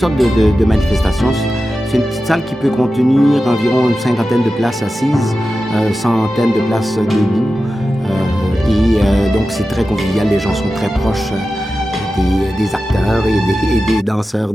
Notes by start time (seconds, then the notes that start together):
Already playing: C2 A2 F3 G3 A3 C4 D4 F4 G4 A4 A5
0.20 B1 G3 C4 C5, tambourine
0.45 A4, mid tom
0.70 E1 C4 D5, floor tom
0.95 A4, floor tom
1.18 A1 A2 E3 G3 A3 C4 G4
1.23 E5
1.44 C4
1.70 G4 D5
1.94 C4
2.18 A4
2.43 C4
2.67 A3 C4 G4
2.92 A4
3.16 A2 A3 C4 G4 A4
3.21 C5
3.41 C4
3.66 G4
3.90 C4
4.15 A4 B4
4.39 C4
4.64 G4 A4
4.88 A4
5.13 A1 A2 F3 A3 F4 G4 A4
5.37 C4
5.62 G4
5.86 C4
6.10 A4 C5
6.34 C4
6.59 A3 F4 G4
6.83 A4
7.07 A2 A3 F4 G4, snare
7.32 C4
7.55 G4, high tom
7.80 C4, high tom
8.05 A4 C5
8.29 C4, mid tom
8.54 G4 D5, floor tom
8.77 A4, floor tom
9.01 G1 G2 D3 G3 A3 B3 G4 E5, kick, floor tom
9.26 D4
9.51 G4 D5
9.74 D4 C5, floor tom
9.98 A4 D5, cross-stick
10.23 D4 E5
10.47 A3 B3 G4 A4, floor tom
10.71 A4 F5
10.95 G3 A3 B3 G4 G5, kick, floor tom
11.19 D4
11.44 G4
11.68 D4, floor tom
11.92 A4, cross-stick
12.16 D4, floor tom
12.41 G4 A5
12.65 A4
12.89 A1 A2 F3 A3 C4 F4 G4, kick, floor tom
13.14 C4
13.39 G4
13.63 C4, floor tom
13.87 A4, cross-stick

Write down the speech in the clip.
sortes de, de, de manifestations. C'est une petite salle qui peut contenir environ une cinquantaine de places assises, euh, centaines de places debout. Euh, et euh, donc, c'est très convivial. Les gens sont très proches euh, des, des, acteurs et des, et des, danseurs,